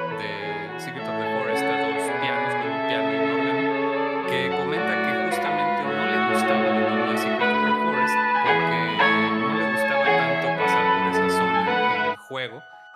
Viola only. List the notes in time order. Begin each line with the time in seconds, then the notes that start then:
Already playing: C#5
0.98 C#5
2.07 B4
2.62 A4
2.90 C#5
3.16 A4
3.71 G#4
4.24 F#4
5.31 B4
5.84 A4
7.41 B4
8.99 A4
9.52 C#5
10.58 B4
11.12 A4
11.68 B4